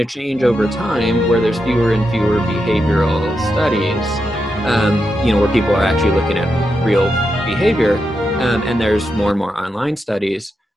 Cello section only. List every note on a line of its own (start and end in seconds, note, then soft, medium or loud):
0.33 0.84 C#2 soft
0.94 1.45 F2 soft
1.55 2.05 A#2 soft
2.15 2.65 F2 soft
2.74 3.24 D#2 soft
3.34 3.84 G#2 soft
3.94 4.43 C#2 medium
4.54 5.03 G#2 medium
5.13 5.63 C#2 medium
5.73 6.23 D#2 soft
6.33 6.83 E2 medium
6.93 7.43 F2 medium
7.53 8.04 D#2 soft
8.15 8.66 C#2 soft
8.77 9.29 D#2 soft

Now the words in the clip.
a change over time where there's fewer and fewer behavioral studies um, you know where people are actually looking at real behavior um, and there's more and more online studies